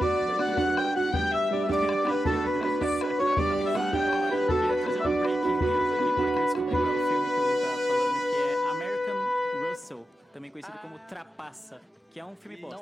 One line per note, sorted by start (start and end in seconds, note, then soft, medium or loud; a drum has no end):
0.00 0.38 B3 medium
0.00 0.38 D4 medium
0.00 0.39 F#4 medium
0.00 0.40 B4 medium
0.00 0.58 D5 loud
0.00 0.36 D5 loud
0.00 0.41 D5 loud
0.00 bodhran medium
0.21 bodhran soft
0.38 0.56 B3 medium
0.38 0.57 D4 medium
0.38 0.56 F#4 medium
0.38 0.55 B4 medium
0.38 0.56 F#5 medium
0.38 0.56 F#5 loud
0.38 bodhran medium
0.57 1.12 B3 medium
0.57 0.96 D4 medium
0.57 0.95 F#4 medium
0.57 0.94 B4 medium
0.57 0.79 F#5 loud
0.57 0.75 F#5 loud
0.57 0.78 F#5 loud
0.57 bodhran medium
0.67 bodhran soft
0.77 0.94 G5 medium
0.77 0.94 G5 loud
0.77 bodhran medium
0.94 1.12 D4 soft
0.94 1.13 F#4 medium
0.94 1.13 B4 medium
0.94 1.14 F#5 loud
0.94 1.12 F#5 loud
0.94 1.14 F#5 loud
1.12 1.49 G3 medium
1.12 1.51 B3 medium
1.12 1.52 D4 medium
1.12 1.51 G4 medium
1.12 1.33 G5 loud
1.12 1.32 G5 medium
1.12 1.34 G5 loud
1.12 bodhran medium
1.32 1.68 E5 loud
1.32 1.50 E5 medium
1.32 1.52 E5 loud
1.32 bodhran soft
1.51 1.69 G3 medium
1.51 1.68 B3 medium
1.51 1.68 D4 medium
1.51 1.67 G4 medium
1.51 1.68 D5 medium
1.51 1.62 D5 medium
1.64 1.70 E5 medium
1.69 2.07 G3 medium
1.69 2.08 B3 medium
1.69 2.07 D4 medium
1.69 2.05 G4 medium
1.69 2.09 D5 medium
1.69 2.04 D5 medium
1.69 2.09 D5 loud
1.69 bodhran medium
1.80 bodhran soft
1.89 bodhran medium
2.06 2.24 B3 medium
2.06 2.24 D4 medium
2.06 2.25 G4 medium
2.06 2.24 B4 medium
2.06 2.25 B4 medium
2.06 2.26 B4 loud
2.06 bodhran medium
2.25 2.62 B3 medium
2.25 2.63 D4 medium
2.25 2.63 F#4 medium
2.25 2.47 A4 medium
2.25 2.46 A4 loud
2.25 2.65 B4 medium
2.25 bodhran medium
2.45 2.61 B4 medium
2.45 2.63 B4 medium
2.45 bodhran soft
2.62 2.81 B3 medium
2.62 2.80 D4 medium
2.62 2.80 F#4 medium
2.62 2.79 B4 medium
2.62 2.83 B4 medium
2.62 2.82 B4 loud
2.62 2.79 B4 medium
2.62 bodhran medium
2.80 3.36 B3 medium
2.80 3.21 D4 medium
2.80 3.19 F#4 medium
2.80 3.18 B4 medium
2.80 2.99 D5 medium
2.80 3.03 D5 medium
2.80 3.02 D5 loud
2.80 bodhran medium
2.91 bodhran soft
3.01 3.18 B4 medium
3.01 3.22 B4 medium
3.01 3.19 B4 loud
3.01 bodhran medium
3.18 3.37 D4 soft
3.18 3.37 F#4 medium
3.18 3.37 B4 medium
3.18 3.35 C#5 medium
3.18 3.38 C#5 loud
3.18 3.36 C#5 loud
3.36 3.73 G3 medium
3.36 3.75 B3 medium
3.36 3.76 D4 medium
3.36 3.76 G4 medium
3.36 3.66 D5 loud
3.36 3.68 D5 loud
3.36 3.67 D5 loud
3.36 bodhran loud
3.57 bodhran soft
3.65 3.74 E5 medium
3.65 3.75 E5 medium
3.65 3.76 E5 medium
3.74 3.93 G3 medium
3.74 3.93 B3 medium
3.74 3.92 D4 medium
3.74 3.92 G4 medium
3.74 3.94 F#5 medium
3.74 3.93 F#5 medium
3.74 3.93 F#5 loud
3.74 bodhran medium
3.92 4.32 G3 medium
3.92 4.33 B3 medium
3.92 4.32 D4 medium
3.92 4.30 G4 medium
3.92 4.10 G5 medium
3.92 4.33 G5 medium
3.92 4.33 G5 loud
3.92 bodhran medium
4.03 bodhran soft
4.11 4.32 C#5 medium
4.11 bodhran medium
4.31 4.48 B3 medium
4.31 4.49 D4 medium
4.31 4.49 G4 medium
4.31 4.48 B4 medium
4.31 4.50 B4 medium
4.31 4.51 B4 loud
4.49 4.86 B3 medium
4.49 4.87 D4 medium
4.49 4.88 F#4 medium
4.49 4.61 A4 medium
4.49 4.70 A4 loud
4.49 4.71 A4 medium
4.49 4.89 B4 medium
4.49 bodhran medium
4.62 4.74 A4 medium
4.69 4.86 B4 medium
4.69 4.87 B4 medium
4.69 bodhran soft
4.75 4.86 A4 medium
4.86 5.05 B3 medium
4.86 5.05 D4 medium
4.86 5.04 F#4 medium
4.86 5.01 B4 medium
4.86 5.07 B4 medium
4.86 5.03 B4 medium
4.86 bodhran medium
5.00 5.05 E5 medium
5.04 5.60 B3 medium
5.04 5.45 D4 medium
5.04 5.43 F#4 medium
5.04 5.42 B4 medium
5.04 5.25 D5 loud
5.04 5.24 D5 medium
5.04 5.26 D5 medium
5.04 bodhran medium
5.15 bodhran soft
5.24 5.61 B4 medium
5.24 5.60 B4 loud
5.24 5.59 B4 medium
5.24 bodhran medium
5.43 5.60 D4 medium
5.43 5.60 F#4 medium
5.43 5.61 B4 medium
5.60 5.99 B3 medium
5.60 5.99 D4 medium
5.60 6.00 F#4 medium
5.60 6.51 B4 medium
5.60 6.52 B4 loud
5.60 6.52 B4 medium
5.60 6.01 B4 medium
5.60 bodhran medium
5.81 bodhran soft
5.99 6.17 B3 medium
5.99 6.18 D4 medium
5.99 6.17 F#4 medium
5.99 6.16 B4 medium
5.99 bodhran medium
6.17 6.70 B3 medium
6.17 6.57 D4 medium
6.17 6.56 F#4 medium
6.17 6.55 B4 medium
6.17 bodhran medium
6.27 bodhran soft
6.37 bodhran medium
6.55 6.73 D4 medium
6.55 6.74 F#4 medium
6.55 6.73 B4 medium
6.55 bodhran medium
6.67 10.46 B3 medium
6.67 6.75 C#5 medium
6.73 10.48 D4 medium
6.73 9.78 B4 loud
6.73 9.74 B4 loud
6.73 bodhran medium
6.78 10.50 F#4 medium
6.78 10.51 B4 medium